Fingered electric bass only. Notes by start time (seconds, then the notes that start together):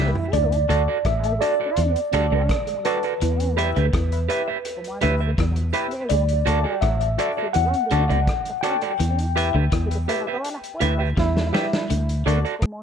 Already playing: C#2
0.33 D2
0.70 D2
1.05 A1
1.78 E2
2.13 D2
2.32 C#2
3.22 E2
3.77 D2
3.94 E2
5.03 D2
5.38 E2
6.11 D2
6.47 D2
6.83 A1
7.56 E2
7.92 D2
8.10 C#2
9.00 E2
9.55 D2
9.73 E2
10.82 D2
11.17 E2
11.91 D2
12.26 D2
12.62 A1